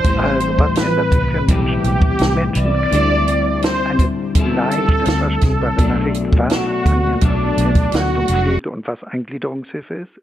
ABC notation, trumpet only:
X:1
M:4/4
L:1/8
Q:1/4=84
K:Am
V:1 name="Trumpet"
c2 B2 G3 d- | d2 c z A3 A- | A z ^F2 D2 F2 |]